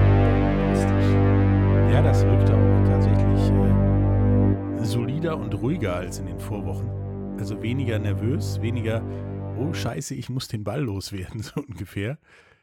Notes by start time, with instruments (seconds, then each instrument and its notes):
Already playing: synth drone G1 G2, ambient pad G3 D4 G4 G5
4.56 synth drone G1 G2